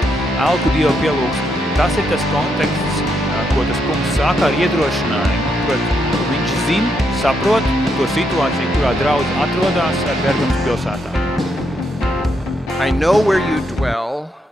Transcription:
<<
  \new Staff \with { instrumentName = "Clean electric guitar" } { \time 4/4 \key f \minor \tempo 4 = 138 r1 | r1 | r1 | r1 |
r1 | r1 | <f c' f'>8 <f c'>8 <f c'>8 <f c' f'>8 <f c'>8 <f c'>8 <f c'>8 <f c' f'>8 | <f c'>8 <f c'>8 <f c' f'>8 <f c'>8 <f c'>8 <f c' f'>8 <f c'>8 <f c'>8 | }
  \new Staff \with { instrumentName = "Overdriven electric guitar" } { \clef bass \time 4/4 \key f \minor <c g c' e'>8 <c g c' e'>8 <c g c' e'>8 <c g c' e'>8 <c g c' e'>8 <c g c' e'>8 <c g c' e'>8 <c g c' e'>8 | <g, d g b d'>8 <g, d g b d'>8 <g, d g b d'>8 <g, d g b d'>8 <g, d g b d'>8 <g, d g b d'>8 <g, d g b d'>8 <g, d g b d'>8 | <des f aes des'>8 <des f aes des'>8 <des f aes des'>8 <des f aes des'>8 <des f aes des'>8 <des f aes des'>8 <des f aes des'>8 <des f aes des'>8 | <bes, f bes d'>8 <bes, f bes d'>8 <bes, f bes d'>8 <bes, f bes d'>8 <bes, f bes d'>8 <bes, f bes d'>8 <bes, f bes d'>8 <bes, f bes d'>8 |
<c g c' e'>8 <c g c' e'>8 <c g c' e'>8 <c g c' e'>8 <c g c' e'>8 <c g c' e'>8 <c g c' e'>8 <c g c' e'>8 | <f aes c' f'>8 <f aes c' f'>8 <f aes c' f'>8 <f aes c' f'>8 <f aes c' f'>8 <f aes c' f'>8 <f aes c' f'>8 <f aes c' f'>8 | r1 | r1 | }
  \new Staff \with { instrumentName = "Overdriven electric guitar" } { \clef bass \time 4/4 \key f \minor <c g c' e'>8 <c g c' e'>8 <c g c' e'>8 <c g c' e'>8 <c g c' e'>8 <c g c' e'>8 <c g c' e'>8 <c g c' e'>8 | <g, d g b d'>8 <g, d g b d'>8 <g, d g b d'>8 <g, d g b d'>8 <g, d g b d'>8 <g, d g b d'>8 <g, d g b d'>8 <g, d g b d'>8 | <des f aes des'>8 <des f aes des'>8 <des f aes des'>8 <des f aes des'>8 <des f aes des'>8 <des f aes des'>8 <des f aes des'>8 <des f aes des'>8 | <bes, f bes d'>8 <bes, f bes d'>8 <bes, f bes d'>8 <bes, f bes d'>8 <bes, f bes d'>8 <bes, f bes d'>8 <bes, f bes d'>8 <bes, f bes d'>8 |
<c g c' e'>8 <c g c' e'>8 <c g c' e'>8 <c g c' e'>8 <c g c' e'>8 <c g c' e'>8 <c g c' e'>8 <c g c' e'>8 | <f aes c' f'>8 <f aes c' f'>8 <f aes c' f'>8 <f aes c' f'>8 <f aes c' f'>8 <f aes c' f'>8 <f aes c' f'>8 <f aes c' f'>8 | <f, c f>8 <f, c>8 <f, c>8 <f, c f>8 <f, c>8 <f, c>8 <f, c>8 <f, c f>8 | <f, c>8 <f, c>8 <f, c f>8 <f, c>8 <f, c>8 <f, c f>8 <f, c>8 <f, c>8 | }
  \new Staff \with { instrumentName = "Fingered electric bass" } { \clef bass \time 4/4 \key f \minor c,4 bes,,8 c8 c,8 c,8 c,8 f,8 | g,,8 g,,8 g,,8 b,,8 g,,8 g,,8 g,,4 | des,4 bes,,8 des8 des,8 des,8 des,8 f,8 | bes,,8 bes,,8 bes,,8 ees,8 bes,,8 bes,,8 bes,,4 |
c,4 bes,,8 c8 c,8 c,8 c,8 f,8 | f,,8 f,,8 f,,8 bes,,8 f,,8 f,,8 f,,4 | f,,8 f,,8 f,,4 f,8 f,,8 f,,8 f,,8 | f,,8 f,,8 f,,4 f,8 f,,8 f,,8 f,,8 | }
  \new DrumStaff \with { instrumentName = "Drums" } \drummode { \time 4/4 <cymc bd>4 cymc8 bd8 <cymc sn>4 cymc16 sn8. | <cymc bd>4 cymc4 <cymc sn>4 cymc4 | <cymc bd>4 cymc8 bd8 <cymc sn>4 cymc4 | <cymc bd>4 cymc8 bd8 <cymc sn>4 cymc16 sn8. |
<cymc bd>4 cymc8 bd8 <cymc sn>4 cymc4 | <cymc bd>4 cymc4 <cymc sn>4 cymc16 sn16 sn16 sn16 | <cymc bd>4 hho8 bd8 <hho sn>4 hho8 bd8 | <hho bd>4 hho8 bd8 <hho sn>4 hho8 bd8 | }
>>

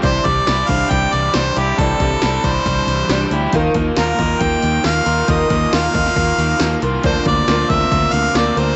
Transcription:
<<
  \new Staff \with { instrumentName = "Harmonica" } { \time 4/4 \key c \mixolydian \tempo 4 = 137 c''8 d''4 f''8 g''8 d''8 c''8 g'8 | a'4. c''2 r8 | r4 bes'4 g''4 f''4 | ees''4 f''2~ f''8 r8 |
c''8 d''4 e''4 f''8 d''8 c''8 | }
  \new Staff \with { instrumentName = "Electric slide guitar" } { \time 4/4 \key c \mixolydian r1 | r2. d'8 g'8 | ees'8. r2. r16 | r1 |
r1 | }
  \new Staff \with { instrumentName = "Twelve-string acoustic guitar" } { \time 4/4 \key c \mixolydian <c e g c' d' g'>8 <g c' d' g'>8 <g c' d' g'>8 <g c' d' g'>4. <g c' d' g'>8 <g c' d' g'>8 | <c e g c' d' g'>8 <g c' d' g'>8 <g c' d' g'>8 <g c' d' g'>4. <g c' d' g'>8 <g c' d' g'>8 | <ees f bes f' bes'>8 <bes f' bes'>8 <f bes f' bes'>8 <bes f' bes'>4. <f bes f' bes'>8 <bes f' bes'>8 | <ees f bes f' bes'>8 <bes f' bes'>8 <f bes f' bes'>8 <bes f' bes'>4. <f bes f' bes'>8 <bes f' bes'>8 |
<d f c' d' bes'>8 <c' d' bes'>8 <f c' d' bes'>8 <c' d' bes'>4. <f c' d' bes'>8 <c' d' bes'>8 | }
  \new Staff \with { instrumentName = "Overdriven electric guitar" } { \time 4/4 \key c \mixolydian c8 g8 e'8 d'8 g8 e8 g8 e'8 | c8 g8 e'8 d'8 g8 e8 g8 e'8 | ees8 bes8 f'8 ees'8 bes8 ees8 bes8 f'8 | ees8 bes8 f'8 ees'8 bes8 ees8 bes8 f'8 |
d8 bes8 f'8 c'8 bes8 d8 bes8 f'8 | }
  \new Staff \with { instrumentName = "Fingered electric bass" } { \clef bass \time 4/4 \key c \mixolydian c,8 c,8 c,8 c,8 c,8 c,8 c,8 c,8 | c,8 c,8 c,8 c,8 c,8 c,8 c,8 d,8 | ees,8 ees,8 ees,8 ees,8 ees,8 ees,8 ees,8 ees,8 | ees,8 ees,8 ees,8 ees,8 ees,8 ees,8 ees,8 c,8 |
d,8 d,8 d,8 d,8 d,8 d,8 d,8 d,8 | }
  \new DrumStaff \with { instrumentName = "Drums" } \drummode { \time 4/4 <hho bd>8 <hho bd>8 <hho sn>8 <hho bd>8 <hho bd>8 hho8 <hho sn>8 hho8 | <hho bd>8 <hho bd>8 <hho sn>8 <hho bd>8 <hho bd>8 hho8 <hho sn>8 hho8 | <hho bd>8 <hho bd>8 <hho sn>8 <hho bd>8 <hho bd>8 hho8 <hho sn>8 hho8 | <hho bd>8 <hho bd>8 <hho sn>8 <hho bd>16 sn16 <hho bd>8 hho8 <hho sn>8 hho8 |
<hho bd>8 <hho bd>8 <hho sn>8 <hho bd>16 sn16 <hho bd>8 hho8 <hho sn>8 hho8 | }
>>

